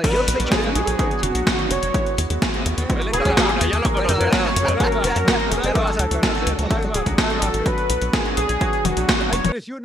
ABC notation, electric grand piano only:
X:1
M:4/4
L:1/16
Q:1/4=126
K:Bdor
V:1 name="Electric grand piano"
[F,B,DF]3 [F,B,DF]2 [F,B,DF]3 [F,B,DF]3 [F,B,DF] z [F,B,DF]3 | [G,B,EF]3 [G,B,EF]2 [G,B,EF]3 [G,B,EF]3 [G,B,EF] z [G,B,EF]3 | [F,^A,CF]3 [F,A,CF]2 [F,A,CF]3 [F,A,CF]3 [F,A,CF] z [F,A,CF]3 | [F,A,DF]3 [F,A,DF]2 [F,A,DF]3 [F,A,DF]3 [F,A,DF] z [F,A,DF]3 |
[F,B,DF]3 [F,B,DF]2 [F,B,DF]3 [F,B,DF]3 [F,B,DF] z [F,B,DF]3 |]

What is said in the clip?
ver, yo pecho Mariano, frío, güey, qué men- qué mentiroso, cabrón. Bueno, por va. Laguna, ya lo Bueno, conocerás, Por Fer. ahí va, Ya, ya, por ya ahí lo va. vas a conocer. Por ahí va, por ahí va, Fer. Eh, y hay presión